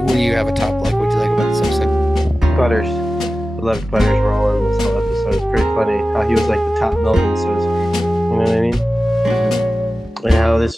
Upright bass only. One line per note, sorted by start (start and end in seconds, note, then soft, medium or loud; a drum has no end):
0.00 0.81 F#1 medium
0.85 1.59 A#1 medium
1.63 2.38 D2 medium
2.42 3.71 D#2 medium
3.75 3.98 G1 medium
4.00 5.01 G#1 medium
5.06 5.30 A#1 soft
5.31 5.56 G1 medium
5.58 6.87 D#2 medium
6.92 7.14 D#2 medium
7.16 8.69 F2 medium
8.73 10.01 A#1 medium
10.05 muted upright bass stroke soft
10.29 10.71 D#2 medium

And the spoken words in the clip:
what do you have a top like? What do you like about this episode? Butters. I loved Butters' role in this whole episode. It's pretty funny how he was like the top Melvin, so to speak. You know what I mean? Mm-hmm. And how this